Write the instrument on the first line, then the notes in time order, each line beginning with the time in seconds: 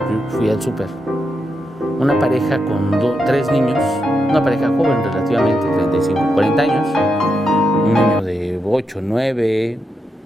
grand piano
Already playing: C2 C5
0.33 E3 C4 G4
1.06 E3 C4 G4
1.80 E3 C4 G4
2.10 G#2 D#4 G#4 C5
2.41 D#3 C4
2.68 D#3 C4
2.92 D#3 C4 D#5
3.19 D#3 C4 F5
3.48 D#3 C4 D#5
3.75 G#2 A#4 C#5 F5
4.03 C#3 A#3 C#4 G#5
4.29 C#3 A#3 C#4 G5
4.60 C#3 A#3 C#4
4.84 C#3 A#3 C#4 A#4 C#5 F5
5.14 C#3 A#3 C#4
5.38 G2 G4 A#4 D#5
5.67 D#3 A#3 C#4
5.92 D#3 A#3 C#4
6.16 D#3 A#3 C#4 G5
6.42 D#3 A#3 C#4 G#5
6.69 D#3 A#3 C#4 G5
6.95 G#2 C5 D#5 G#5
7.20 D#3 G#3 C4 C6
7.46 D#3 G#3 C4 A#5
7.74 D#3 G#3 C4
7.95 D#3 G#3 C4 C5 D#5 G#5